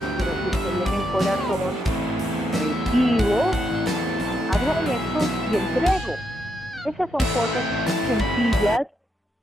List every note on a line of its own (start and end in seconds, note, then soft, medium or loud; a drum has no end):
0.00 0.50 D2 medium
0.00 0.18 G2 medium
0.00 0.19 D3 medium
0.00 0.19 G3 medium
0.00 0.19 B3 medium
0.00 0.37 B3 soft
0.00 0.19 D4 medium
0.00 0.36 D4 soft
0.00 0.18 G4 medium
0.00 0.35 G4 medium
0.00 0.21 G5 loud
0.05 0.38 G3 soft
0.19 1.17 G2 medium
0.19 1.18 D3 medium
0.19 1.19 G3 medium
0.19 1.19 B3 medium
0.19 1.18 D4 medium
0.19 1.18 G4 medium
0.19 0.55 F#5 medium
0.19 kick medium
0.19 open hi-hat medium
0.36 0.70 G3 soft
0.36 0.69 B3 soft
0.36 0.69 D4 soft
0.36 0.67 G4 medium
0.53 1.00 G2 medium
0.53 0.86 E5 medium
0.53 kick loud
0.53 open hi-hat medium
0.68 0.84 G3 soft
0.68 0.85 B3 soft
0.68 0.85 D4 medium
0.68 0.86 G4 medium
0.85 1.03 G3 medium
0.85 1.03 B3 medium
0.85 1.01 D4 medium
0.85 1.00 G4 medium
0.85 1.50 D5 medium
0.85 kick medium
0.85 open hi-hat medium
1.01 1.19 G1 medium
1.01 1.18 G3 soft
1.01 1.19 B3 medium
1.01 1.19 D4 medium
1.01 1.19 G4 medium
1.18 1.51 D2 medium
1.18 1.84 G2 medium
1.18 1.53 G2 medium
1.18 1.53 D3 medium
1.18 1.85 D3 medium
1.18 1.50 G3 medium
1.18 1.85 G3 medium
1.18 1.52 B3 medium
1.18 1.85 B3 medium
1.18 1.53 D4 medium
1.18 1.86 D4 medium
1.18 1.53 G4 medium
1.18 1.86 G4 medium
1.18 snare loud
1.18 open hi-hat medium
1.52 1.69 G1 medium
1.52 1.85 G3 medium
1.52 1.85 B3 medium
1.52 1.86 D4 medium
1.52 1.87 G4 medium
1.52 open hi-hat medium
1.57 1.80 A3 medium
1.57 1.81 B3 medium
1.62 1.83 C4 medium
1.62 1.84 D4 medium
1.68 1.86 E4 medium
1.68 1.87 F4 medium
1.73 1.88 G4 medium
1.73 1.90 A4 medium
1.79 1.91 B4 medium
1.79 1.86 C5 medium
1.84 2.17 A1 medium
1.84 2.19 A2 medium
1.84 2.85 A2 medium
1.84 2.16 E3 medium
1.84 2.88 E3 medium
1.84 2.17 A3 medium
1.84 4.51 A3 medium
1.84 2.85 A3 medium
1.84 2.18 C4 medium
1.84 2.86 C4 medium
1.84 2.19 E4 medium
1.84 4.51 E4 medium
1.84 4.51 C5 medium
1.84 1.94 D5 medium
1.84 kick loud
1.84 open hi-hat medium
1.89 2.86 E4 medium
2.17 3.16 E2 medium
2.17 2.35 E3 medium
2.17 2.36 A3 medium
2.17 2.35 C4 medium
2.17 2.33 E4 medium
2.17 open hi-hat medium
2.35 2.51 A3 soft
2.35 2.51 C4 soft
2.35 2.52 E4 medium
2.51 2.69 A2 medium
2.51 2.70 E3 medium
2.51 2.69 A3 medium
2.51 2.68 C4 medium
2.51 2.66 E4 loud
2.51 3.22 E5 medium
2.51 snare loud
2.51 open hi-hat medium
2.67 3.03 A3 soft
2.67 3.02 C4 soft
2.67 3.00 E4 medium
2.86 3.86 A2 medium
2.86 3.86 E3 medium
2.86 3.85 A3 medium
2.86 3.85 C4 medium
2.86 3.85 E4 medium
2.86 kick medium
2.86 open hi-hat medium
3.01 3.36 A3 soft
3.01 3.35 C4 medium
3.01 3.34 E4 medium
3.19 3.66 A2 loud
3.19 3.52 F#5 medium
3.19 kick loud
3.19 open hi-hat medium
3.35 3.50 A3 soft
3.35 3.51 C4 soft
3.35 3.53 E4 soft
3.51 3.69 E3 medium
3.51 3.69 A3 medium
3.51 3.68 C4 medium
3.51 3.66 E4 medium
3.51 3.87 F#5 medium
3.51 kick medium
3.51 open hi-hat medium
3.68 3.86 A1 medium
3.68 3.85 A3 soft
3.68 3.84 C4 medium
3.68 3.85 E4 medium
3.85 4.18 E2 medium
3.85 4.19 A2 medium
3.85 4.52 A2 medium
3.85 4.16 E3 medium
3.85 4.52 E3 medium
3.85 4.17 A3 medium
3.85 4.52 A3 medium
3.85 4.17 C4 medium
3.85 4.18 E4 medium
3.85 4.20 A5 loud
3.85 snare loud
3.85 open hi-hat medium
3.89 4.53 C4 medium
3.89 4.53 E4 medium
4.17 4.36 B1 medium
4.17 4.35 E3 medium
4.17 4.35 A3 medium
4.17 4.35 C4 medium
4.17 4.33 E4 medium
4.17 4.52 A5 loud
4.17 open hi-hat medium
4.34 4.52 A3 soft
4.34 4.52 C4 soft
4.34 4.52 E4 soft
4.51 4.84 E1 loud
4.51 4.86 E2 medium
4.51 5.51 E2 medium
4.51 4.86 B2 medium
4.51 5.52 B2 medium
4.51 4.84 E3 medium
4.51 5.52 E3 medium
4.51 4.85 G#3 medium
4.51 5.85 G#3 medium
4.51 5.52 G#3 medium
4.51 4.86 B3 medium
4.51 4.87 E4 medium
4.51 5.85 E4 medium
4.51 5.85 B4 medium
4.51 4.88 F#5 loud
4.51 kick loud
4.51 open hi-hat medium
4.55 5.53 B3 medium
4.55 5.52 E4 medium
4.85 5.82 B1 medium
4.85 5.03 E3 medium
4.85 5.03 G#3 medium
4.85 5.02 B3 medium
4.85 5.01 E4 medium
4.85 5.55 E5 medium
4.85 open hi-hat medium
5.02 5.20 E3 soft
5.02 5.20 G#3 soft
5.02 5.20 B3 soft
5.02 5.20 E4 medium
5.20 5.37 E2 medium
5.20 5.37 B2 medium
5.20 5.37 E3 medium
5.20 5.37 G#3 loud
5.20 5.36 B3 medium
5.20 5.35 E4 medium
5.20 snare loud
5.20 open hi-hat medium
5.36 5.71 E3 soft
5.36 5.70 G#3 soft
5.36 5.69 B3 medium
5.36 5.68 E4 medium
5.53 5.87 E2 medium
5.53 5.86 B2 medium
5.53 5.86 E3 medium
5.53 5.86 G#3 medium
5.53 5.85 B3 medium
5.53 5.85 E4 medium
5.53 5.88 A5 medium
5.53 open hi-hat medium
5.70 5.88 E3 soft
5.70 5.88 G#3 medium
5.70 5.87 B3 medium
5.70 5.87 E4 medium
5.86 6.83 G#5 medium
5.86 kick loud
5.86 crash medium
7.20 7.51 A1 loud
7.20 7.53 A2 medium
7.20 7.53 E3 medium
7.20 8.52 A3 medium
7.20 7.53 A3 loud
7.20 7.54 C4 medium
7.20 8.52 E4 medium
7.20 7.54 E4 medium
7.20 8.52 C5 medium
7.20 7.54 E5 loud
7.20 kick loud
7.20 crash loud
7.20 cowbell medium
7.53 7.86 A2 medium
7.53 7.86 E3 medium
7.53 7.87 A3 medium
7.53 7.87 C4 medium
7.53 7.88 E4 medium
7.53 7.86 G5 medium
7.70 7.86 A1 medium
7.87 8.19 A2 loud
7.87 8.19 E3 loud
7.87 8.20 A3 loud
7.87 8.20 C4 loud
7.87 8.21 E4 loud
7.87 8.21 A5 loud
7.87 snare loud
7.87 open hi-hat medium
7.87 cowbell medium
8.04 8.34 G1 medium
8.04 snare soft
8.20 8.51 A2 medium
8.20 8.51 E3 medium
8.20 8.52 A3 medium
8.20 8.52 C4 medium
8.20 8.52 E4 loud
8.20 8.52 B5 medium
8.20 kick medium
8.20 cowbell medium
8.53 8.69 E1 loud
8.53 8.78 E2 loud
8.53 8.78 B2 loud
8.53 8.78 E3 loud
8.53 8.78 G3 loud
8.53 8.78 B3 medium
8.53 8.78 B3 loud
8.53 8.78 E4 loud
8.53 8.78 G4 medium
8.53 8.78 E5 medium
8.53 8.78 B5 loud
8.53 kick loud
8.53 open hi-hat medium
8.53 cowbell loud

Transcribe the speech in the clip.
pero si estoy en el corazón, recibo, agradezco y entrego. Esas son cosas sencillas